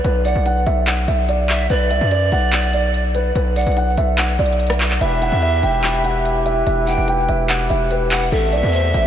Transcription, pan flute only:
0.25 0.45 F#5 medium
1.49 1.69 E5 medium
1.70 3.31 D5 loud
3.56 3.76 F#5 medium
5.01 6.62 E5 loud
6.87 7.07 G5 medium
8.11 8.31 F#5 medium
8.32 9.07 E5 loud

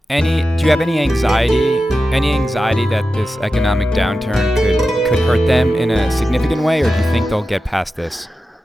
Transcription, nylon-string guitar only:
0.21 1.87 E3 soft
0.64 1.05 E4 soft
1.06 1.48 B3 soft
1.50 1.90 E4 soft
1.92 3.49 C3 medium
2.33 2.71 C4 soft
2.73 3.11 E4 soft
3.14 3.52 C4 soft
3.53 4.31 B2 medium
3.92 4.32 A3 soft
4.33 5.11 B2 medium
4.73 5.12 D#4 soft
5.13 5.95 E3 medium
5.56 5.96 B3 soft
5.96 6.38 E3 soft
6.39 6.81 B3 soft
6.83 7.23 E2 soft
6.83 7.23 B2 soft
6.83 7.23 E3 soft
6.83 7.24 G3 soft
6.83 7.24 B3 soft

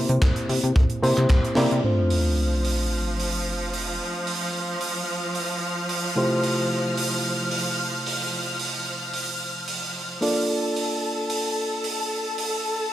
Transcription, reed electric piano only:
0.00 0.99 A#3 medium
0.00 0.99 C4 medium
0.00 1.00 E4 medium
0.00 1.00 G4 medium
0.00 1.00 C5 medium
1.02 1.54 A#3 medium
1.02 1.54 C4 medium
1.02 1.54 E4 medium
1.02 1.54 G4 medium
1.02 1.54 C5 loud
1.56 1.81 A#3 medium
1.56 1.81 C4 medium
1.56 1.81 E4 medium
1.56 1.81 G4 medium
1.56 1.81 D5 loud
1.83 6.13 A3 medium
1.83 6.13 C4 medium
1.83 6.14 D4 medium
1.83 6.14 F4 medium
1.83 6.14 C5 medium
6.15 10.18 C3 medium
6.15 10.19 A3 medium
6.15 10.19 E4 medium
6.15 10.19 F4 medium
6.15 10.19 G4 medium
6.15 10.19 C5 medium
10.21 12.93 A#3 medium
10.21 12.93 D4 medium
10.21 12.93 F4 medium
10.21 12.93 A4 medium
10.21 12.93 D5 medium

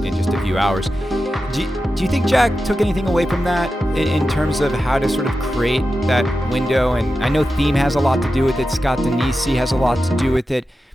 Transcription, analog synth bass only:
0.12 0.58 F2 loud
0.61 0.88 D#1 medium
0.86 0.98 G#1 medium
1.11 1.22 D#1 medium
1.60 1.80 F1 medium
1.84 2.05 F1 medium
2.09 2.55 F2 loud
2.58 2.70 D#1 medium
3.07 3.66 D#1 medium
3.81 4.02 F1 medium
4.06 4.52 F2 loud
4.55 4.81 D#1 medium
4.79 4.91 G#1 medium
5.04 5.16 D#1 medium
5.53 5.74 F1 medium
5.78 5.98 F1 medium
6.02 6.48 F2 loud
6.51 6.63 D#1 medium
6.91 7.17 C2 loud
7.16 7.42 D#1 medium
7.40 7.71 C2 loud
7.74 7.95 F1 medium
7.99 8.45 F2 loud
8.48 8.74 D#1 medium
8.73 8.85 G#1 medium
8.97 9.09 D#1 medium
9.47 9.67 F1 medium
9.71 9.92 F1 medium
9.96 10.37 F2 loud

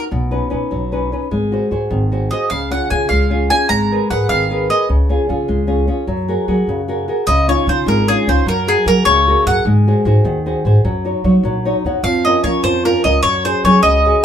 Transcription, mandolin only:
2.31 2.49 D#5 medium
2.50 2.70 F5 medium
2.72 2.90 F#5 medium
2.90 3.08 G#5 medium
3.09 3.50 F5 medium
3.50 3.68 G#5 medium
3.69 4.10 A#5 medium
4.11 4.29 F#5 medium
4.29 4.67 F5 medium
4.70 4.88 D#5 medium
7.27 7.47 D#5 medium
7.49 7.67 C#5 medium
7.69 7.86 C5 medium
7.88 8.08 A#4 medium
8.08 8.28 G#4 medium
8.29 8.46 C5 medium
8.48 8.69 A#4 medium
8.68 8.86 G#4 medium
8.88 9.05 A#4 medium
9.05 9.43 C#5 medium
9.47 9.64 F#5 medium
12.04 12.24 F5 medium
12.25 12.43 D#5 medium
12.44 12.62 C#5 medium
12.64 12.85 C5 medium
12.85 13.03 A#4 medium
13.04 13.22 D#5 medium
13.23 13.43 C#5 medium
13.45 13.63 C5 medium
13.65 13.82 C#5 medium
13.83 14.21 D#5 medium

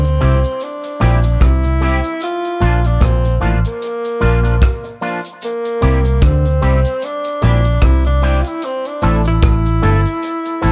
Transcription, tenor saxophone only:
0.00 0.65 C4 medium
0.64 1.45 D4 medium
1.43 2.22 E4 loud
2.24 2.88 F4 loud
2.86 3.05 D4 medium
3.04 3.37 C4 medium
3.67 4.99 A#3 medium
5.45 6.26 A#3 medium
6.25 7.06 C4 medium
7.05 7.44 D4 medium
7.44 7.86 D4 loud
7.84 8.06 E4 loud
8.07 8.43 D4 loud
8.41 8.49 F4 medium
8.47 8.66 E4 medium
8.65 8.89 C4 medium
8.87 9.26 D4 medium
9.28 10.72 E4 loud

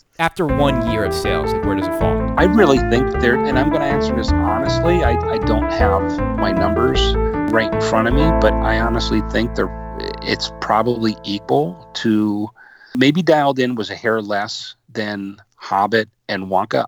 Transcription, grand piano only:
0.49 0.60 C4 medium
0.68 0.79 E4 medium
0.87 0.98 E4 medium
1.05 1.17 G4 medium
1.25 1.36 G4 medium
1.44 1.55 A4 medium
1.63 1.74 D4 medium
1.82 1.93 E4 medium
2.01 2.12 A3 medium
2.20 2.31 C4 medium
2.38 2.50 D4 medium
2.57 2.69 F4 medium
2.77 2.88 F4 medium
2.96 3.07 G4 medium
3.14 3.26 G4 medium
3.33 3.44 A4 medium
3.52 3.63 D4 medium
3.71 3.82 E4 medium
3.90 4.01 A3 medium
4.09 4.20 C4 medium
4.28 4.39 D4 medium
4.47 4.58 E4 medium
4.66 4.77 E4 medium
4.85 4.96 G#4 medium
5.04 5.15 G#4 medium
5.23 5.34 A4 medium
5.43 5.54 D4 medium
5.62 5.73 E4 medium
5.80 5.92 B3 medium
5.99 6.10 D4 medium
6.18 6.30 C4 medium
6.38 6.49 E4 medium
6.56 6.68 E4 medium
6.76 6.87 G4 medium
6.95 7.06 G4 medium
7.14 7.26 A4 medium
7.34 7.45 D4 medium
7.53 7.64 E4 medium
7.72 7.84 A3 medium
7.92 8.03 C4 medium
8.11 12.03 A3 medium
8.16 12.07 C4 medium
8.16 12.11 E4 medium
8.23 12.15 A4 medium

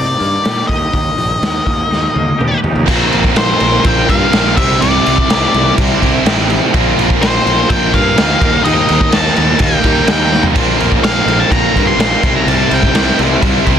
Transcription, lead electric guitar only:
0.00 0.67 D5 medium
0.68 2.59 D#5 medium
3.38 3.87 C5 medium
3.86 4.09 G5 loud
4.10 4.56 F5 medium
4.57 4.82 E5 loud
4.81 5.73 D5 medium
7.22 7.71 C5 medium
7.69 7.91 G5 loud
7.94 8.61 F5 loud
8.64 9.14 D#5 loud
9.13 9.57 A5 loud
9.63 10.06 G5 loud
10.10 10.42 G5 medium
11.04 11.41 F5 medium
11.40 11.51 A5 medium
11.52 11.85 A#5 loud
11.87 11.99 C6 medium
12.00 12.36 C6 loud
12.36 12.48 A#5 medium
12.48 12.72 A5 loud
12.74 13.17 G5 medium

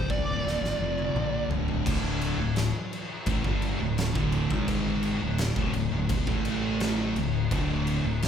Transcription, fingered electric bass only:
0.10 0.26 C2 medium
0.27 0.44 D1 loud
0.44 0.61 D#1 loud
0.61 0.77 G#1 loud
0.78 1.12 F1 medium
1.14 1.48 A#1 loud
1.48 1.83 D1 medium
1.86 2.36 D1 medium
2.37 2.71 D1 medium
3.26 3.44 A1 loud
3.45 3.78 G1 medium
3.80 4.13 D1 medium
4.16 4.49 D1 loud
4.51 5.18 G#1 medium
5.21 5.54 D1 medium
5.56 5.73 D1 loud
5.74 5.91 D1 medium
5.92 6.09 D1 medium
6.09 6.26 D1 medium
6.27 7.12 A1 medium
7.16 7.49 D1 medium
7.51 8.01 D1 medium
8.04 8.28 D1 medium

